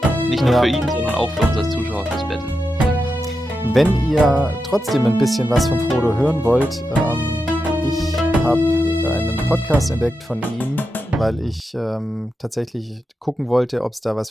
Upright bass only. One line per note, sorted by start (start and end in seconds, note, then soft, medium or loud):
0.05 1.39 E2 medium
1.43 2.43 E2 medium
2.48 2.78 E2 medium
2.83 3.82 E2 medium
3.85 4.00 B1 medium
4.20 4.51 E2 medium
5.57 6.92 E2 medium
6.95 7.96 E2 medium
8.00 8.31 E2 medium
8.35 9.35 E2 medium
9.39 9.55 B1 medium
9.75 10.05 E2 medium
11.13 11.60 E2 medium